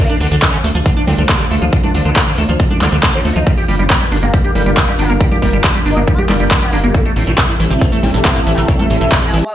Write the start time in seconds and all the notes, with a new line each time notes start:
0.00 A3 D4 F4 C5 F5
0.10 D4, closed hi-hat
0.20 D2 D3, open hi-hat
0.31 D2 D3, closed hi-hat
0.42 D3, kick, clap, closed hi-hat
0.53 D3, closed hi-hat
0.64 D2 A3, open hi-hat
0.75 D2 F3, closed hi-hat
0.86 D3, kick, closed hi-hat
0.97 D4, closed hi-hat
1.07 D2 D3, open hi-hat, high conga
1.18 D2 D3, closed hi-hat
1.29 D3, kick, clap, closed hi-hat
1.40 D3, closed hi-hat
1.51 D2 A3, open hi-hat
1.62 D2 F3, closed hi-hat
1.73 D3, kick, closed hi-hat
1.84 D4, closed hi-hat, high conga
1.94 D2 D3, open hi-hat
2.05 D2 D3, closed hi-hat
2.16 D3, kick, clap, closed hi-hat
2.27 D3, closed hi-hat
2.38 D2 A3, open hi-hat
2.49 D2 F3, closed hi-hat
2.60 D3, kick, closed hi-hat
2.70 D4, closed hi-hat, high conga
2.81 D2 D3, clap, open hi-hat, high conga
2.92 D2 D3, closed hi-hat
3.03 D3, kick, clap, closed hi-hat
3.14 D3, closed hi-hat
3.25 D2 A3, open hi-hat
3.36 D2 F3, closed hi-hat
3.47 G3 D4 A#4 F5, kick, closed hi-hat
3.57 G4, closed hi-hat
3.68 G1 G3, open hi-hat
3.79 G1 G3, closed hi-hat
3.90 G3, kick, clap, closed hi-hat
4.01 G3, closed hi-hat
4.12 G1 D4, open hi-hat
4.23 G1 A#3, closed hi-hat
4.34 G3, kick, closed hi-hat
4.44 G4, closed hi-hat
4.55 G1 G3, open hi-hat, high conga
4.66 G1 G3, closed hi-hat
4.77 G3, kick, clap, closed hi-hat
4.88 G3, closed hi-hat
4.99 G1 D4, open hi-hat
5.10 G1 A#3, closed hi-hat
5.21 G3, kick, closed hi-hat
5.31 G4, closed hi-hat, high conga
5.42 G1 G3, kick, open hi-hat
5.53 G1 G3, closed hi-hat
5.64 G3, kick, clap, closed hi-hat
5.75 G3, closed hi-hat
5.86 G1 D4, open hi-hat
5.97 G1 A#3, closed hi-hat
6.07 G3, kick, closed hi-hat
6.18 G4, closed hi-hat, high conga
6.29 G1 G3, clap, open hi-hat, high conga
6.40 G1 G3, closed hi-hat
6.51 G3, kick, clap, closed hi-hat
6.62 G3, closed hi-hat
6.73 G1 D4, open hi-hat
6.84 G1 A#3, closed hi-hat
6.94 A2 C4 E4 A4 E5, kick, closed hi-hat
7.05 A3, closed hi-hat
7.16 A1 A2, open hi-hat
7.27 A1 A2, closed hi-hat
7.38 A2, kick, clap, closed hi-hat
7.49 A2, closed hi-hat
7.60 A1 E3, open hi-hat
7.70 A1 C3, closed hi-hat
7.81 A2, kick, closed hi-hat
7.92 A3, closed hi-hat
8.03 A1 A2, open hi-hat, high conga
8.14 A1 A2, closed hi-hat
8.25 A2, kick, clap, closed hi-hat
8.36 A2, closed hi-hat
8.47 A1 E3, open hi-hat
8.57 A1 C3, closed hi-hat
8.68 A2, kick, closed hi-hat
8.79 A3, closed hi-hat, high conga
8.90 A1 A2, open hi-hat
9.01 A1 A2, closed hi-hat
9.12 A2, kick, clap, closed hi-hat
9.23 A2, closed hi-hat
9.34 A1 E3, open hi-hat